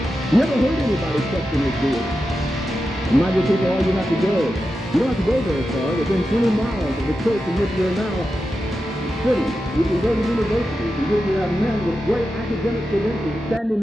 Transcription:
<<
  \new Staff \with { instrumentName = "Lead electric guitar" } { \time 4/4 \key d \minor \tempo 4 = 159 <c' c''>8 <c' c''>8 <d' d''>8 <e' e''>8 <c' c''>8 <d' d''>8 <e' e''>8. r16 | <e' e''>8 <f' f''>4. <d' d''>4 <bes bes'>8 <bes bes'>8 | <c' c''>8 <e' e''>2. r8 | d''8 c''8 bes'8 d''8 c''8 bes'8 bes'4~ |
bes'4 r2. | d''8 c''8 a'8 d''8 c''8 a'8 a'4~ | a'4 r2. | r1 |
r1 | }
  \new Staff \with { instrumentName = "Distorted electric guitar" } { \clef bass \time 4/4 \key d \minor <c g c'>2.~ <c g c'>8 <c g c'>8 | <d, a, d>2.~ <d, a, d>8 <d, a, d>8 | <c g c'>2 <a, e a>2 | <bes, f bes>1 |
<c g c'>1 | <d, a, d>1 | <c g c'>2.~ <c g c'>8 <d, a, d>8~ | <d, a, d>1~ |
<d, a, d>1 | }
  \new Staff \with { instrumentName = "Distorted electric guitar" } { \clef bass \time 4/4 \key d \minor <c g c'>2~ <c g c'>8 <c g c'>8 <c g c'>4 | <d, a, d>2~ <d, a, d>8 <d, a, d>8 <d, a, d>4 | <c g c'>2 <a, e a>2 | <bes, f bes>2~ <bes, f bes>8 <bes, f bes>8 <bes, f bes>4 |
<c g c'>2~ <c g c'>8 <c g c'>8 <c g c'>4 | <d, a, d>2~ <d, a, d>8 <d, a, d>8 <d, a, d>4 | <c g c'>2~ <c g c'>8 <c g c'>8 <c g c'>8 <d, a, d>8~ | <d, a, d>1~ |
<d, a, d>1 | }
  \new Staff \with { instrumentName = "Distorted electric guitar" } { \clef bass \time 4/4 \key d \minor <c g c'>8 <c g c'>8 <c g c'>8 <c g c'>8 <c g c'>8 <c g c'>8 <c g c'>8 <c g c'>8 | <d, a, d>8 <d, a, d>8 <d, a, d>8 <d, a, d>8 <d, a, d>8 <d, a, d>8 <d, a, d>8 <d, a, d>8 | <c g c'>8 <c g c'>8 <c g c'>8 <c g c'>8 <a, e a>8 <a, e a>8 <a, e a>8 <a, e a>8 | r1 |
r1 | r1 | r1 | r1 |
r1 | }
  \new Staff \with { instrumentName = "Picked electric bass" } { \clef bass \time 4/4 \key d \minor c,8 c,8 bes,8 c,8 c,8 c,8 c,4 | d,,8 a,,8 d,,8 d,,8 d,,8 d,,8 d,,8 c,8 | c,8 c,8 bes,,8 c,8 a,,8 a,,8 a,,4 | bes,,8 bes,,8 bes,,8 bes,,8 bes,,8 bes,,8 bes,,8 d,8 |
c,8 c,8 c,8 c,8 c,8 c,8 c,8 c8 | d,,8 d,,8 d,,8 d,,8 d,,8 d,,8 d,,8 d,8 | c,8 c,8 c,8 c,8 c,8 c,8 c,8 d,,8~ | d,,1~ |
d,,1 | }
  \new DrumStaff \with { instrumentName = "Drums" } \drummode { \time 4/4 <cymc bd>8 cymc8 <cymc sn>8 <cymc bd>8 <cymc bd>8 cymc8 <cymc sn>8 <cymc bd>8 | <cymc bd>8 cymc8 <cymc sn>8 <cymc bd>8 <cymc bd>8 cymc8 <cymc sn>8 <cymc bd>8 | <bd sn>4 sn4 <bd sn>8 sn8 sn8 sn8 | <hho bd>8 hho8 <hho sn>8 <hho bd>16 bd16 <hho bd>8 <hho bd>8 <hho sn>8 hho8 |
<hho bd>8 hho8 <hho sn>8 <hho bd>16 bd16 <hho bd>8 <hho bd>8 <hho sn>8 hho8 | <hho bd>8 hho8 <hho sn>8 <hho bd>16 bd16 <hho bd>8 <hho bd>8 <hho sn>8 hho8 | <hho bd>8 hho8 <hho sn>8 <hho bd>16 bd16 <hho bd>8 <hho bd>8 <hho sn>8 <cymc bd>8 | r4 r4 r4 r4 |
r4 r4 r4 r4 | }
>>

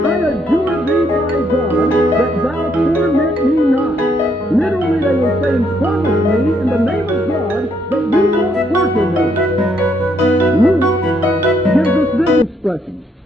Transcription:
<<
  \new Staff \with { instrumentName = "Flute" } { \time 5/4 \key fis \mixolydian \tempo 4 = 145 e''8 r8 b''8 gis''8 r8 dis''8 r4. b''8 | e''8 r8 b''8 gis''8 r8 dis''8 r4. b''8 | e''8 r8 gis''8 fis''8 r8 dis''8 r4. gis''8 | e''8 r8 gis''8 fis''8 r8 dis''8 r4. gis''8 |
b''8 e''8 cis'''8 b''8 fis''8 e''8 dis''8 r4 e''8 | b''8 e''8 cis'''8 b''8 fis''8 e''8 dis''8 r4 e''8 | }
  \new Staff \with { instrumentName = "Grand piano" } { \time 5/4 \key fis \mixolydian dis''8 r8 e''8 r8 cis''8 gis'8 r8 b'8 r8 gis'8 | dis''8 r8 e''8 r8 cis''8 gis'8 r8 b'8 r8 gis'8 | dis''8 r8 e''8 r8 cis''8 gis'8 r8 ais'8 r8 gis'8 | dis''8 r8 e''8 r8 cis''8 gis'8 r8 ais'8 r8 gis'8 |
e''8 r8 fis''8 r8 dis''8 b'8 r8 cis''8 r8 b'8 | e''8 r8 fis''8 r8 dis''8 b'8 r8 cis''8 r8 b'8 | }
  \new Staff \with { instrumentName = "Alto flute" } { \time 5/4 \key fis \mixolydian gis'8 gis'8 gis'8 gis'8 gis'8 gis'8 gis'8 gis'8 gis'8 gis'8 | gis'8 gis'8 gis'8 gis'8 gis'8 gis'8 gis'8 gis'8 gis'8 r8 | ais'8 ais'8 ais'8 ais'8 ais'8 ais'8 ais'8 ais'8 ais'8 ais'8 | ais'8 ais'8 ais'8 ais'8 ais'8 ais'8 ais'8 ais'8 ais'8 r8 |
b'8 b'8 b'8 b'8 b'8 b'8 b'8 b'8 b'8 b'8 | b'8 b'8 b'8 b'8 b'8 b'8 b'8 b'8 b'8 r8 | }
  \new Staff \with { instrumentName = "Marimba" } { \time 5/4 \key fis \mixolydian r4. e'8 gis'8 r8 b'8 r8 dis'8 gis'8 | r4. e'8 gis'8 r8 b'8 r8 dis'8 gis'8 | r4. e'8 fis'8 r8 gis'8 r8 dis'8 fis'8 | r4. e'8 fis'8 r8 gis'8 r8 dis'8 fis'8 |
fis'8 r8 fis'8 r8 e'8 fis'8 r8 b'8 r8 dis'8 | fis'8 r8 fis'8 r8 e'8 fis'8 r8 b'8 r8 dis'8 | }
  \new Staff \with { instrumentName = "Grand piano" } { \clef bass \time 5/4 \key fis \mixolydian r8 b8 r8 e8 r2 dis8 b8 | r8 b8 r8 e8 r2 dis8 b8 | r8 gis8 r8 e8 r2 dis8 gis8 | r8 gis8 r8 e8 r2 dis8 gis8 |
r8 b8 r8 e8 dis8 r8 fis8 r8 dis8 b8 | r8 b8 r8 e8 dis8 r8 fis8 r8 dis8 b8 | }
  \new Staff \with { instrumentName = "Double bass" } { \clef bass \time 5/4 \key fis \mixolydian e,1~ e,4~ | e,1~ e,4 | fis,1~ fis,4~ | fis,1~ fis,4 |
fis,1~ fis,4~ | fis,1~ fis,4 | }
>>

